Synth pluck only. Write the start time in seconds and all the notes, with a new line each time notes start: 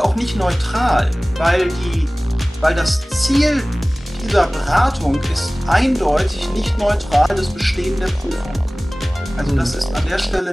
0.75 A#4
1.36 C5
1.46 C5
1.59 F5
2.78 D#5
3.11 C5
3.25 C5
3.35 C5
4.53 A#4
5.14 C5
5.24 C5
5.37 A#4
6.42 F4
6.66 A#4
8.31 A#4
8.92 C5
9.02 C5
9.15 F5
10.33 D#5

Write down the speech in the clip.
auch nicht neutral, weil, die, weil das Ziel dieser Beratung ist eindeutig nicht neutral das Bestehen der Prüfung. Also das mhm. ist an der Stelle